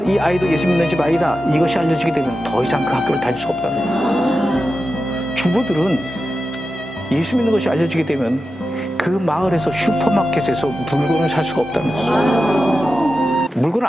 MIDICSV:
0, 0, Header, 1, 3, 480
1, 0, Start_track
1, 0, Key_signature, -4, "minor"
1, 0, Tempo, 723764
1, 38, Time_signature, 12, 3, 24, 8
1, 997, Tempo, 752823
1, 2437, Tempo, 800000
1, 4357, Tempo, 815217
1, 5797, Tempo, 784314
1, 6757, Tempo, 729927
1, 8399, End_track
2, 0, Start_track
2, 0, Title_t, "Violin"
2, 0, Program_c, 0, 40
2, 39, Note_on_c, 0, 75, 86
2, 752, Note_on_c, 0, 77, 64
2, 762, Note_off_c, 0, 75, 0
2, 1474, Note_on_c, 0, 79, 85
2, 1483, Note_off_c, 0, 77, 0
2, 2197, Note_on_c, 0, 77, 70
2, 2206, Note_off_c, 0, 79, 0
2, 2908, Note_off_c, 0, 77, 0
2, 2910, Note_on_c, 0, 76, 68
2, 5542, Note_off_c, 0, 76, 0
2, 5802, Note_on_c, 0, 77, 75
2, 6515, Note_on_c, 0, 79, 77
2, 6524, Note_off_c, 0, 77, 0
2, 7246, Note_on_c, 0, 80, 77
2, 7256, Note_off_c, 0, 79, 0
2, 7971, Note_on_c, 0, 82, 84
2, 7981, Note_off_c, 0, 80, 0
2, 8399, Note_off_c, 0, 82, 0
2, 8399, End_track
3, 0, Start_track
3, 0, Title_t, "Grand piano"
3, 0, Program_c, 1, 0
3, 0, Control_c, 1, 64, 127
3, 39, Note_on_c, 1, 37, 57
3, 50, Control_c, 1, 64, 0
3, 143, Control_c, 1, 64, 127
3, 272, Note_off_c, 1, 37, 0
3, 281, Note_on_c, 1, 58, 40
3, 284, Note_on_c, 1, 61, 43
3, 286, Note_on_c, 1, 65, 49
3, 972, Note_off_c, 1, 58, 0
3, 974, Note_off_c, 1, 61, 0
3, 975, Note_off_c, 1, 65, 0
3, 1000, Note_on_c, 1, 58, 41
3, 1005, Note_on_c, 1, 61, 40
3, 1008, Note_on_c, 1, 65, 45
3, 1455, Note_off_c, 1, 58, 0
3, 1457, Note_off_c, 1, 61, 0
3, 1459, Note_off_c, 1, 65, 0
3, 1475, Note_on_c, 1, 34, 53
3, 1489, Control_c, 1, 64, 0
3, 1608, Control_c, 1, 64, 127
3, 1704, Note_off_c, 1, 34, 0
3, 1713, Note_on_c, 1, 56, 41
3, 1713, Note_on_c, 1, 61, 40
3, 1716, Note_on_c, 1, 65, 43
3, 2411, Note_off_c, 1, 56, 0
3, 2412, Note_off_c, 1, 61, 0
3, 2413, Note_off_c, 1, 65, 0
3, 2438, Note_on_c, 1, 56, 37
3, 2439, Note_on_c, 1, 61, 37
3, 2441, Note_on_c, 1, 65, 39
3, 2882, Note_off_c, 1, 56, 0
3, 2882, Note_off_c, 1, 61, 0
3, 2883, Note_off_c, 1, 65, 0
3, 2903, Note_on_c, 1, 36, 45
3, 2915, Control_c, 1, 64, 0
3, 3010, Control_c, 1, 64, 127
3, 3138, Note_off_c, 1, 36, 0
3, 3142, Note_on_c, 1, 55, 35
3, 3147, Note_on_c, 1, 60, 35
3, 3147, Note_on_c, 1, 72, 40
3, 3846, Note_off_c, 1, 55, 0
3, 3849, Note_off_c, 1, 60, 0
3, 3849, Note_off_c, 1, 72, 0
3, 3872, Note_on_c, 1, 55, 33
3, 3874, Note_on_c, 1, 60, 32
3, 3878, Note_on_c, 1, 72, 38
3, 4332, Note_off_c, 1, 55, 0
3, 4332, Note_off_c, 1, 60, 0
3, 4334, Note_off_c, 1, 72, 0
3, 4358, Note_on_c, 1, 43, 40
3, 4590, Note_off_c, 1, 43, 0
3, 4597, Note_on_c, 1, 55, 34
3, 4600, Note_on_c, 1, 60, 36
3, 4602, Note_on_c, 1, 72, 36
3, 5298, Note_off_c, 1, 55, 0
3, 5299, Note_off_c, 1, 60, 0
3, 5301, Note_off_c, 1, 72, 0
3, 5324, Note_on_c, 1, 55, 33
3, 5325, Note_on_c, 1, 60, 35
3, 5326, Note_on_c, 1, 72, 39
3, 5774, Note_off_c, 1, 55, 0
3, 5774, Note_off_c, 1, 60, 0
3, 5775, Note_off_c, 1, 72, 0
3, 5800, Note_on_c, 1, 32, 52
3, 5806, Control_c, 1, 64, 0
3, 5906, Control_c, 1, 64, 127
3, 6029, Note_off_c, 1, 32, 0
3, 6039, Note_on_c, 1, 60, 35
3, 6043, Note_on_c, 1, 65, 39
3, 6046, Note_on_c, 1, 72, 42
3, 6734, Note_off_c, 1, 60, 0
3, 6736, Note_off_c, 1, 65, 0
3, 6738, Note_off_c, 1, 72, 0
3, 6758, Note_on_c, 1, 60, 36
3, 6760, Note_on_c, 1, 65, 37
3, 6764, Note_on_c, 1, 72, 43
3, 7222, Note_off_c, 1, 60, 0
3, 7223, Note_off_c, 1, 65, 0
3, 7225, Note_off_c, 1, 72, 0
3, 7252, Note_on_c, 1, 32, 50
3, 7484, Note_off_c, 1, 32, 0
3, 7492, Note_on_c, 1, 60, 42
3, 7493, Note_on_c, 1, 65, 41
3, 7496, Note_on_c, 1, 72, 42
3, 8178, Note_off_c, 1, 60, 0
3, 8178, Note_off_c, 1, 65, 0
3, 8180, Note_off_c, 1, 72, 0
3, 8199, Note_on_c, 1, 60, 40
3, 8202, Note_on_c, 1, 65, 40
3, 8203, Note_on_c, 1, 72, 44
3, 8399, Note_off_c, 1, 60, 0
3, 8399, Note_off_c, 1, 65, 0
3, 8399, Note_off_c, 1, 72, 0
3, 8399, End_track
0, 0, End_of_file